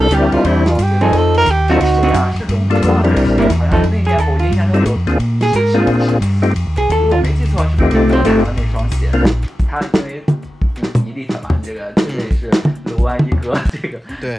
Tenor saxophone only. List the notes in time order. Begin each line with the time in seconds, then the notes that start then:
0.00 A4
0.14 G4
0.33 F4
0.48 E4
0.68 F4
0.82 G4
1.01 G#4
1.17 A4
1.37 A#4
1.50 G4
1.69 F4
1.83 F#4